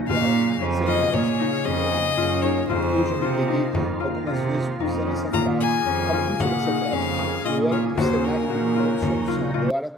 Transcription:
Already playing: harp C#4 D#4
0.08 cello A#2, ambient pad C#3 A#3 G#4, harp F4, violin F5, frame drum
0.61 cello F2, harp C#4
0.87 harp F4, violin D#5
0.95 celesta D#5
1.13 cello A#2, violin C#5, frame drum
1.40 harp D#4
1.64 cello F2, harp C#4, violin D#5
1.92 frame drum
2.17 cello F#2, harp F4, frame drum
2.42 harp D#4, violin C#5, frame drum
2.68 cello F2, ambient pad D#3 F4, harp F4, violin C5, frame drum
3.22 cello C3, harp F4, frame drum
3.48 harp D#4
3.75 cello F2, frame drum
4.00 harp F4, frame drum
4.27 cello C3, harp F4
4.54 frame drum
4.80 cello F2, harp D#4, frame drum
5.07 harp C#4
5.33 cello A#2, ambient pad C#3 G#4, harp F4, violin A#5, frame drum
5.60 violin G#5
5.86 cello F2, harp C#4
6.13 harp F4, frame drum
6.40 cello A#2, violin F#5, frame drum
6.66 harp D#4, frame drum
6.92 cello F2, harp C#4, violin F5
7.19 frame drum
7.45 cello A#2, harp F4, violin D#5, frame drum
7.71 harp F4, violin C#5, frame drum
7.97 cello D#2, ambient pad F#3 D#4, harp F#4, violin C5, frame drum
8.24 violin A#4
8.50 cello A#2, harp F#4
8.76 harp F4, celesta C#5, frame drum
9.02 cello D#2, frame drum
9.28 harp F4, frame drum
9.54 cello A#2, harp F4

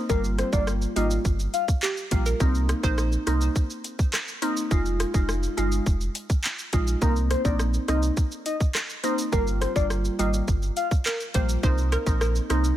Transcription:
0.09 sub bass G1, synth pluck G3 A#3 F4, soft synth lead A#4, kick, shaker
0.24 shaker
0.38 soft synth lead C5, cross-stick, closed hi-hat, shaker
0.53 sub bass G1, synth pluck G3 A#3 F4, soft synth lead D5, kick, shaker
0.67 cross-stick, shaker
0.82 shaker
0.96 sub bass G#1, synth pluck G3 A#3 F4, soft synth lead D#5, closed hi-hat, shaker
1.10 shaker
1.25 sub bass G1, kick, shaker
1.39 shaker
1.54 soft synth lead F5, closed hi-hat, shaker
1.68 kick, shaker
1.82 synth pluck G4, clap, shaker
1.97 shaker
2.11 sub bass A#1, synth pluck G3 A#3 F4, kick, closed hi-hat, shaker
2.26 synth pluck A#4, shaker
2.40 sub bass C2, synth pluck A#3 C4 D#4, kick, shaker
2.55 shaker
2.69 cross-stick, closed hi-hat, shaker
2.83 sub bass A#1, synth pluck A#3 C4 D#4 C5, kick, shaker
2.98 cross-stick, shaker
3.12 shaker
3.27 sub bass C2, synth pluck A#3 C4 D#4, cross-stick, closed hi-hat, shaker
3.41 shaker
3.56 kick, shaker
3.70 shaker
3.84 closed hi-hat, shaker
3.99 kick, shaker
4.13 cross-stick, clap, shaker
4.28 shaker
4.42 synth pluck A#3 C4 D#4, closed hi-hat, shaker
4.57 shaker
4.71 sub bass F1, synth pluck G#3 D#4 F4, kick, shaker
4.86 shaker
5.00 cross-stick, closed hi-hat, shaker
5.14 sub bass F1, synth pluck G#3 D#4 F4, kick, shaker
5.29 cross-stick, shaker
5.43 shaker
5.57 sub bass G1, synth pluck G#3 D#4 F4, closed hi-hat, shaker
5.72 shaker
5.86 sub bass F1, kick, shaker
6.01 shaker
6.15 closed hi-hat, shaker
6.30 kick, shaker
6.44 clap, shaker
6.59 shaker
6.73 sub bass A#1, synth pluck G#3 D#4 F4, kick, closed hi-hat, shaker
6.87 shaker
7.02 sub bass C2, synth pluck A#3 C4 D#4, soft synth lead A#4, kick, shaker
7.16 shaker
7.30 soft synth lead C5, cross-stick, closed hi-hat, shaker
7.45 sub bass A#1, synth pluck A#3 C4 D#4, soft synth lead D5, kick, shaker
7.59 cross-stick, shaker
7.74 shaker
7.88 sub bass C2, synth pluck A#3 C4 D#4, soft synth lead D#5, cross-stick, closed hi-hat, shaker
8.02 shaker
8.17 kick, shaker
8.31 shaker
8.46 soft synth lead D#5, closed hi-hat, shaker
8.60 kick, shaker
8.75 cross-stick, clap, shaker
8.90 shaker
9.03 synth pluck A#3 C4 D#4, soft synth lead C5, closed hi-hat, shaker
9.18 shaker
9.32 sub bass G1, synth pluck G3 A#3 F4, soft synth lead A#4, kick, shaker
9.47 shaker
9.61 soft synth lead C5, cross-stick, closed hi-hat, shaker
9.76 sub bass G1, synth pluck G3 A#3 F4, soft synth lead D5, kick, shaker
9.90 cross-stick, shaker
10.05 shaker
10.19 sub bass G#1, synth pluck G3 A#3 F4, soft synth lead D#5, closed hi-hat, shaker
10.33 shaker
10.48 sub bass G1, kick, shaker
10.62 shaker
10.77 soft synth lead F5, closed hi-hat, shaker
10.91 kick, shaker
11.06 synth pluck A#4, clap, shaker
11.20 shaker
11.34 sub bass A#1, synth pluck G3 A#3 F4 C5, kick, closed hi-hat, shaker
11.49 shaker
11.63 sub bass C2, synth pluck A#3 C4 D#4 C5, kick, shaker
11.78 shaker
11.92 synth pluck A#4, cross-stick, closed hi-hat, shaker
12.06 sub bass A#1, synth pluck A#3 C4 D#4, kick, shaker
12.21 synth pluck A#4, cross-stick, shaker
12.35 shaker
12.50 sub bass C2, synth pluck A#3 C4 D#4, cross-stick, closed hi-hat, shaker
12.64 shaker

